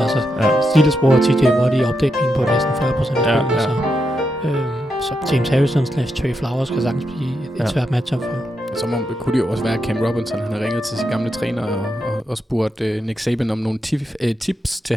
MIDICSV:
0, 0, Header, 1, 2, 480
1, 0, Start_track
1, 0, Key_signature, -2, "major"
1, 0, Tempo, 684932
1, 1725, Time_signature, 4, 2, 24, 8
1, 2688, Tempo, 729927
1, 5568, Tempo, 688073
1, 8349, End_track
2, 0, Start_track
2, 0, Title_t, "Grand piano"
2, 0, Program_c, 0, 0
2, 0, Note_on_c, 0, 48, 61
2, 0, Note_on_c, 0, 51, 52
2, 0, Note_on_c, 0, 55, 53
2, 0, Note_on_c, 0, 60, 51
2, 54, Note_on_c, 0, 74, 94
2, 290, Note_off_c, 0, 74, 0
2, 295, Note_on_c, 0, 72, 112
2, 301, Note_on_c, 0, 63, 89
2, 303, Note_on_c, 0, 67, 79
2, 517, Note_off_c, 0, 63, 0
2, 519, Note_off_c, 0, 67, 0
2, 530, Note_off_c, 0, 72, 0
2, 532, Note_on_c, 0, 70, 104
2, 723, Note_off_c, 0, 48, 0
2, 726, Note_off_c, 0, 51, 0
2, 731, Note_off_c, 0, 55, 0
2, 734, Note_on_c, 0, 45, 55
2, 736, Note_off_c, 0, 60, 0
2, 742, Note_on_c, 0, 53, 48
2, 752, Note_on_c, 0, 57, 45
2, 770, Note_off_c, 0, 70, 0
2, 773, Note_on_c, 0, 69, 88
2, 781, Note_on_c, 0, 60, 71
2, 783, Note_on_c, 0, 65, 74
2, 999, Note_off_c, 0, 60, 0
2, 1000, Note_off_c, 0, 65, 0
2, 1011, Note_off_c, 0, 69, 0
2, 1016, Note_on_c, 0, 75, 110
2, 1217, Note_off_c, 0, 75, 0
2, 1254, Note_on_c, 0, 74, 85
2, 1455, Note_off_c, 0, 74, 0
2, 1496, Note_on_c, 0, 72, 105
2, 1681, Note_off_c, 0, 45, 0
2, 1685, Note_off_c, 0, 53, 0
2, 1690, Note_off_c, 0, 57, 0
2, 1691, Note_on_c, 0, 43, 61
2, 1700, Note_on_c, 0, 50, 50
2, 1708, Note_on_c, 0, 58, 49
2, 1719, Note_on_c, 0, 62, 54
2, 1729, Note_off_c, 0, 72, 0
2, 1731, Note_on_c, 0, 74, 104
2, 1741, Note_on_c, 0, 70, 74
2, 1743, Note_on_c, 0, 67, 82
2, 1955, Note_off_c, 0, 70, 0
2, 1956, Note_off_c, 0, 67, 0
2, 1966, Note_off_c, 0, 74, 0
2, 1967, Note_on_c, 0, 72, 82
2, 2169, Note_off_c, 0, 72, 0
2, 2208, Note_off_c, 0, 62, 0
2, 2209, Note_on_c, 0, 70, 97
2, 2217, Note_on_c, 0, 67, 72
2, 2219, Note_on_c, 0, 62, 66
2, 2412, Note_off_c, 0, 70, 0
2, 2436, Note_off_c, 0, 62, 0
2, 2436, Note_off_c, 0, 67, 0
2, 2448, Note_on_c, 0, 69, 98
2, 2642, Note_off_c, 0, 43, 0
2, 2643, Note_on_c, 0, 39, 49
2, 2646, Note_off_c, 0, 50, 0
2, 2651, Note_off_c, 0, 58, 0
2, 2651, Note_on_c, 0, 51, 43
2, 2660, Note_on_c, 0, 55, 38
2, 2683, Note_on_c, 0, 67, 89
2, 2689, Note_off_c, 0, 69, 0
2, 2692, Note_on_c, 0, 60, 66
2, 2692, Note_on_c, 0, 63, 65
2, 2904, Note_off_c, 0, 60, 0
2, 2904, Note_off_c, 0, 63, 0
2, 2913, Note_on_c, 0, 70, 84
2, 2916, Note_off_c, 0, 67, 0
2, 3116, Note_off_c, 0, 70, 0
2, 3150, Note_on_c, 0, 69, 71
2, 3357, Note_off_c, 0, 69, 0
2, 3389, Note_on_c, 0, 67, 84
2, 3590, Note_off_c, 0, 39, 0
2, 3594, Note_off_c, 0, 51, 0
2, 3594, Note_on_c, 0, 41, 55
2, 3598, Note_off_c, 0, 55, 0
2, 3603, Note_on_c, 0, 50, 41
2, 3634, Note_off_c, 0, 67, 0
2, 3634, Note_on_c, 0, 65, 75
2, 3639, Note_on_c, 0, 62, 66
2, 3641, Note_on_c, 0, 58, 58
2, 4552, Note_off_c, 0, 41, 0
2, 4557, Note_off_c, 0, 50, 0
2, 4562, Note_on_c, 0, 41, 49
2, 4567, Note_on_c, 0, 53, 38
2, 4576, Note_on_c, 0, 57, 39
2, 4584, Note_on_c, 0, 60, 37
2, 5304, Note_off_c, 0, 62, 0
2, 5305, Note_off_c, 0, 58, 0
2, 5328, Note_off_c, 0, 65, 0
2, 5523, Note_off_c, 0, 41, 0
2, 5525, Note_off_c, 0, 53, 0
2, 5526, Note_on_c, 0, 46, 41
2, 5530, Note_off_c, 0, 57, 0
2, 5534, Note_off_c, 0, 60, 0
2, 5537, Note_on_c, 0, 53, 35
2, 5546, Note_on_c, 0, 58, 33
2, 5555, Note_on_c, 0, 62, 35
2, 5569, Note_on_c, 0, 74, 65
2, 5778, Note_off_c, 0, 74, 0
2, 5819, Note_on_c, 0, 72, 61
2, 5938, Note_off_c, 0, 72, 0
2, 5943, Note_on_c, 0, 69, 64
2, 6058, Note_on_c, 0, 70, 70
2, 6060, Note_off_c, 0, 69, 0
2, 6261, Note_off_c, 0, 70, 0
2, 6303, Note_on_c, 0, 69, 63
2, 6486, Note_off_c, 0, 46, 0
2, 6491, Note_off_c, 0, 53, 0
2, 6496, Note_off_c, 0, 58, 0
2, 6497, Note_on_c, 0, 46, 40
2, 6501, Note_off_c, 0, 62, 0
2, 6504, Note_off_c, 0, 69, 0
2, 6506, Note_on_c, 0, 51, 32
2, 6514, Note_on_c, 0, 55, 31
2, 6525, Note_on_c, 0, 60, 32
2, 6540, Note_on_c, 0, 67, 57
2, 6744, Note_off_c, 0, 67, 0
2, 6782, Note_on_c, 0, 74, 69
2, 7020, Note_off_c, 0, 74, 0
2, 7026, Note_on_c, 0, 75, 61
2, 7259, Note_off_c, 0, 75, 0
2, 7263, Note_on_c, 0, 74, 76
2, 7442, Note_off_c, 0, 46, 0
2, 7447, Note_off_c, 0, 51, 0
2, 7451, Note_off_c, 0, 55, 0
2, 7454, Note_on_c, 0, 46, 42
2, 7456, Note_off_c, 0, 60, 0
2, 7460, Note_off_c, 0, 74, 0
2, 7460, Note_on_c, 0, 53, 36
2, 7473, Note_on_c, 0, 57, 34
2, 7482, Note_on_c, 0, 60, 33
2, 7497, Note_on_c, 0, 75, 76
2, 7730, Note_off_c, 0, 75, 0
2, 7735, Note_on_c, 0, 72, 57
2, 7969, Note_off_c, 0, 72, 0
2, 7976, Note_on_c, 0, 70, 70
2, 8091, Note_off_c, 0, 70, 0
2, 8098, Note_on_c, 0, 74, 61
2, 8213, Note_off_c, 0, 74, 0
2, 8214, Note_on_c, 0, 72, 68
2, 8349, Note_off_c, 0, 46, 0
2, 8349, Note_off_c, 0, 53, 0
2, 8349, Note_off_c, 0, 57, 0
2, 8349, Note_off_c, 0, 60, 0
2, 8349, Note_off_c, 0, 72, 0
2, 8349, End_track
0, 0, End_of_file